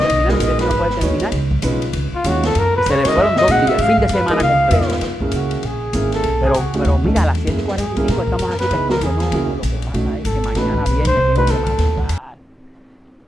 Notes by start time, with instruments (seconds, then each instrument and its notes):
0.00 flugelhorn D#5
0.09 upright bass B1, kick, ride
0.28 grand piano G#3 B3 D#4 F#4 A#4, flugelhorn B4, snare
0.40 upright bass A#1, flugelhorn D#5, kick, hi-hat pedal, ride
0.59 flugelhorn B4, snare, ride
0.71 upright bass G#1, kick, ride
0.90 snare
1.01 upright bass D#2, grand piano G#3 B3 D#4 F#4 C#5, kick, hi-hat pedal, ride
1.20 muted upright bass stroke, ride
1.32 upright bass C#2, kick, ride
1.51 kick
1.62 upright bass B1, grand piano G#3 C#4 D#4 F4 B4, kick, hi-hat pedal, ride
1.82 ride
1.93 upright bass C#2, kick, ride
2.13 flugelhorn F4, muted upright bass stroke
2.24 upright bass D#2, grand piano G#3 C#4 D#4 F4 C#5, flugelhorn F#4, kick, hi-hat pedal, ride
2.43 flugelhorn A4, snare, ride
2.55 upright bass F#2, flugelhorn A#4, kick, ride
2.76 flugelhorn B4
2.86 upright bass C#2, kick, hi-hat pedal, ride
2.91 flugelhorn C#5
3.05 grand piano G#3 C#4 E4 F#4 A#4, flugelhorn D#5, muted upright bass stroke, snare, ride
3.17 upright bass F#2, kick
3.22 flugelhorn E5
3.36 flugelhorn D#5, snare
3.48 upright bass A#2, grand piano G#3 C#4 E4 F#4 G#4, flugelhorn F#5, kick, hi-hat pedal, ride
3.67 flugelhorn E5, muted upright bass stroke, ride
3.78 upright bass G#2, flugelhorn F5, kick, ride
3.98 flugelhorn G#4, kick
4.09 upright bass F#2, flugelhorn B4, kick, hi-hat pedal, ride
4.28 grand piano G#3 B3 D#4 F4 A#4, flugelhorn D#5, muted upright bass stroke, ride
4.40 upright bass C#2, flugelhorn F5, kick, ride
4.71 upright bass F2, grand piano G#3 B3 D#4 F4 A#4, kick, hi-hat pedal, ride
4.81 snare
4.90 snare, ride
5.01 upright bass F#2, kick, snare, ride
5.20 grand piano A#3 C#4 E4 G#4, kick
5.31 upright bass C#2, flugelhorn F#4, kick, hi-hat pedal, ride
5.51 ride
5.63 upright bass A#1, flugelhorn G#4, kick, ride
5.93 upright bass G#1, grand piano A#3 C#4 E4 G#4, kick, hi-hat pedal, ride
6.12 flugelhorn A4, snare, ride
6.23 upright bass B1, kick, ride
6.43 flugelhorn G#4, kick
6.54 upright bass C#2, flugelhorn F#4, kick, hi-hat pedal, ride
6.74 grand piano A3 C#4 D#4 F#4, ride
6.85 upright bass D#2, kick, ride
7.04 grand piano A3 C#4 D#4 A4, kick
7.16 upright bass E2, kick, hi-hat pedal, ride
7.35 ride
7.47 upright bass F#2, grand piano A#3 C#4 E4 G#4, kick, ride
7.57 snare
7.68 snare
7.78 upright bass G#2, flugelhorn G#4, kick, hi-hat pedal, ride
7.96 grand piano A#3 C#4 E4 G#4, kick, ride
8.08 upright bass A#2, flugelhorn A#4, kick, snare, ride
8.28 kick
8.39 upright bass F#2, kick, hi-hat pedal, ride
8.50 snare
8.59 flugelhorn B4, snare, ride
8.70 upright bass C#2, grand piano B3 D#4 E4 G#4, kick, ride
8.89 flugelhorn A#4, snare
9.01 upright bass E2, flugelhorn G#4, kick, hi-hat pedal, ride
9.20 snare, ride
9.32 upright bass C#2, grand piano A#3 C#4 E4 F#4, kick, ride
9.63 upright bass A#1, kick, hi-hat pedal, ride
9.82 ride
9.94 upright bass B1, grand piano A3 C#4 D#4 F#4, kick, ride
10.24 upright bass G#1, flugelhorn A4, kick, hi-hat pedal, ride
10.44 ride
10.55 upright bass A1, grand piano A3 C#4 D#4 F#4, flugelhorn B4, kick, snare, ride
10.74 kick
10.86 upright bass B1, kick, hi-hat pedal, ride
11.05 flugelhorn C5, kick, ride
11.17 upright bass C2
11.35 grand piano A3 D4 D#4 F#4, flugelhorn B4, ride
11.47 upright bass D2, flugelhorn A4, kick, snare, hi-hat pedal, ride
11.66 kick, ride
11.78 upright bass D#2, kick, snare, ride
11.97 kick
12.09 upright bass F2, kick, hi-hat pedal, ride